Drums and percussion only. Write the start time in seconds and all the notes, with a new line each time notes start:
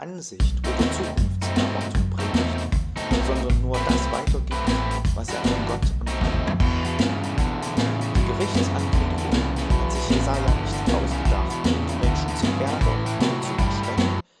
0.40 kick, closed hi-hat
0.64 closed hi-hat
0.79 snare, closed hi-hat
1.03 closed hi-hat
1.17 kick, closed hi-hat
1.42 closed hi-hat
1.56 snare, closed hi-hat
1.80 closed hi-hat
1.95 kick, closed hi-hat
2.20 closed hi-hat
2.34 snare, closed hi-hat
2.58 closed hi-hat
2.72 kick, closed hi-hat
2.97 closed hi-hat
3.11 kick, snare, closed hi-hat
3.35 closed hi-hat
3.50 kick, closed hi-hat
3.74 snare, closed hi-hat
3.89 snare, closed hi-hat
4.13 closed hi-hat
4.27 kick, closed hi-hat
4.52 closed hi-hat
4.66 snare, closed hi-hat
4.91 closed hi-hat
5.05 kick, closed hi-hat
5.30 closed hi-hat
5.44 snare, closed hi-hat
5.68 closed hi-hat
5.82 kick, closed hi-hat
6.07 closed hi-hat
6.21 kick, snare
6.34 kick
6.47 floor tom
6.60 kick, crash
6.84 closed hi-hat
6.98 snare, closed hi-hat
7.23 closed hi-hat
7.38 kick, closed hi-hat
7.62 closed hi-hat
7.77 snare, closed hi-hat
8.01 closed hi-hat
8.15 kick, closed hi-hat
8.40 closed hi-hat
8.54 snare, closed hi-hat
8.78 closed hi-hat
8.93 kick, closed hi-hat
9.18 closed hi-hat
9.31 snare, closed hi-hat
9.56 snare, closed hi-hat
9.70 kick, closed hi-hat
9.95 closed hi-hat
10.09 snare, closed hi-hat
10.34 closed hi-hat
10.48 kick, closed hi-hat
10.72 closed hi-hat
10.86 snare, closed hi-hat
11.11 closed hi-hat
11.25 kick, closed hi-hat
11.50 closed hi-hat
11.64 snare, closed hi-hat
11.89 closed hi-hat
12.03 kick, closed hi-hat
12.28 closed hi-hat
12.42 snare, closed hi-hat
12.67 snare, closed hi-hat
12.81 kick, closed hi-hat
13.06 closed hi-hat
13.20 snare, closed hi-hat
13.45 closed hi-hat
13.59 kick, closed hi-hat
13.83 closed hi-hat
13.97 snare, closed hi-hat